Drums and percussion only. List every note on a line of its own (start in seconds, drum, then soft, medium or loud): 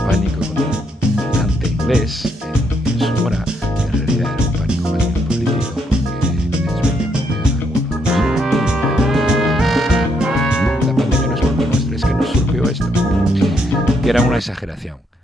0.11 kick medium
0.11 closed hi-hat medium
0.11 shekere medium
0.27 kick medium
0.27 snare soft
0.27 shekere soft
0.41 closed hi-hat medium
0.41 high conga medium
0.41 shekere medium
0.58 snare medium
0.58 closed hi-hat medium
0.58 shekere soft
0.72 closed hi-hat medium
0.72 high conga medium
0.72 shekere medium
0.88 shekere soft
1.02 open hi-hat medium
1.02 high conga medium
1.02 low conga medium
1.02 shekere medium
1.18 snare soft
1.18 closed hi-hat medium
1.18 shekere soft
1.33 closed hi-hat medium
1.33 shekere loud
1.49 kick medium
1.49 shekere soft
1.64 closed hi-hat medium
1.64 shekere medium
1.80 closed hi-hat soft
1.80 shekere soft
1.94 kick medium
1.94 closed hi-hat medium
1.94 high conga medium
1.94 shekere loud
2.10 shekere soft
2.25 open hi-hat medium
2.25 high conga medium
2.25 low conga medium
2.25 shekere medium
2.40 closed hi-hat medium
2.40 shekere soft
2.55 kick medium
2.55 snare soft
2.55 closed hi-hat medium
2.55 shekere medium
2.71 kick medium
2.71 shekere soft
2.85 snare soft
2.85 closed hi-hat medium
2.85 high conga medium
2.85 shekere medium
3.00 snare medium
3.00 closed hi-hat medium
3.00 shekere soft
3.15 closed hi-hat medium
3.15 shekere medium
3.32 shekere soft
3.46 open hi-hat medium
3.46 high conga medium
3.46 low conga medium
3.46 shekere medium
3.62 closed hi-hat medium
3.62 shekere soft
3.76 closed hi-hat medium
3.76 low conga medium
3.76 shekere medium
3.93 kick medium
3.93 high conga medium
3.93 shekere soft
4.07 snare soft
4.07 closed hi-hat soft
4.07 low conga medium
4.07 shekere medium
4.23 snare soft
4.23 shekere soft
4.38 kick medium
4.38 closed hi-hat medium
4.38 high conga medium
4.38 shekere medium
4.55 shekere soft
4.69 open hi-hat medium
4.69 high conga medium
4.69 low conga medium
4.69 shekere medium
4.85 closed hi-hat soft
4.85 shekere soft
5.00 kick loud
5.00 closed hi-hat medium
5.00 shekere medium
5.15 kick medium
5.15 snare soft
5.15 high conga medium
5.15 shekere soft
5.30 closed hi-hat medium
5.30 high conga medium
5.30 shekere medium
5.46 snare medium
5.46 closed hi-hat soft
5.46 shekere soft
5.60 closed hi-hat medium
5.60 shekere medium
5.77 snare medium
5.77 shekere soft
5.91 kick medium
5.91 snare soft
5.91 open hi-hat medium
5.91 high conga medium
5.91 low conga medium
5.91 shekere medium
6.06 closed hi-hat medium
6.06 shekere soft
6.21 closed hi-hat medium
6.21 low conga medium
6.21 shekere medium
6.38 kick medium
6.38 shekere soft
6.53 closed hi-hat soft
6.53 low conga medium
6.53 shekere medium
6.69 closed hi-hat soft
6.69 shekere soft
6.84 kick medium
6.84 snare soft
6.84 high conga medium
6.84 shekere loud
7.00 high tom medium
7.00 high conga loud
7.00 shekere soft
7.15 mid tom medium
7.15 low conga medium
7.15 shekere medium
7.30 floor tom medium
7.30 low conga medium
7.30 shekere soft
7.45 kick loud
7.45 closed hi-hat medium
7.45 high conga soft
7.45 shekere medium
7.75 closed hi-hat medium
7.75 high conga loud
7.75 shekere soft
7.92 closed hi-hat medium
8.05 closed hi-hat medium
8.05 high conga soft
8.05 shekere medium
8.22 kick medium
8.22 snare soft
8.36 closed hi-hat medium
8.36 low conga medium
8.36 shekere soft
8.52 snare medium
8.52 closed hi-hat medium
8.52 high conga medium
8.67 kick medium
8.67 closed hi-hat medium
8.67 high conga soft
8.67 shekere loud
8.98 kick medium
8.98 snare medium
8.98 closed hi-hat soft
8.98 high conga loud
8.98 shekere soft
9.14 snare medium
9.14 closed hi-hat soft
9.14 low conga medium
9.28 closed hi-hat medium
9.28 high conga medium
9.28 shekere loud
9.59 kick medium
9.59 closed hi-hat soft
9.59 low conga medium
9.59 shekere soft
9.76 snare medium
9.89 kick loud
9.89 closed hi-hat medium
9.89 high conga soft
9.89 shekere medium
10.21 snare soft
10.21 closed hi-hat medium
10.21 high conga loud
10.21 shekere soft
10.37 snare soft
10.37 closed hi-hat medium
10.51 closed hi-hat medium
10.51 high conga soft
10.51 shekere medium
10.66 kick medium
10.81 closed hi-hat medium
10.81 low conga medium
10.81 shekere soft
10.97 snare medium
10.97 high conga medium
11.11 kick medium
11.11 closed hi-hat medium
11.11 high conga soft
11.11 shekere loud
11.42 kick medium
11.42 snare medium
11.42 closed hi-hat medium
11.42 high conga loud
11.42 shekere soft
11.58 snare medium
11.58 low conga medium
11.73 closed hi-hat medium
11.73 high conga medium
11.73 shekere loud
12.04 kick medium
12.04 closed hi-hat medium
12.04 low conga medium
12.04 shekere soft
12.20 snare medium
12.34 kick medium
12.34 closed hi-hat medium
12.34 high conga soft
12.34 shekere medium
12.65 closed hi-hat medium
12.65 high conga loud
12.65 shekere soft
12.81 closed hi-hat medium
12.95 closed hi-hat medium
12.95 shekere medium
13.11 kick medium
13.11 snare soft
13.26 closed hi-hat medium
13.26 low conga medium
13.26 shekere soft
13.41 snare medium
13.41 closed hi-hat medium
13.41 high conga medium
13.57 kick medium
13.57 closed hi-hat medium
13.57 shekere loud
13.88 kick medium
13.88 snare medium
13.88 closed hi-hat medium
13.88 high conga loud
13.88 shekere soft
14.03 snare medium
14.03 closed hi-hat soft
14.03 low conga medium
14.18 snare soft
14.18 closed hi-hat medium
14.18 high conga medium
14.18 shekere loud
14.34 snare soft